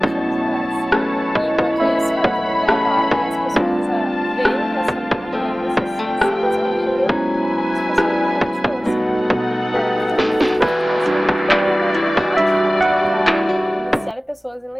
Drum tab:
HH |----------------|----------------|----------------|x-x-x-x-x-x-x---|
CP |----------------|----------------|----------------|----x-------x---|
SD |----r-------r---|----r-------r---|----r---------oo|---r------------|
BD |o-----oo--o---o-|o-----oo--o-----|o-----oo--o-----|o--o---o-------o|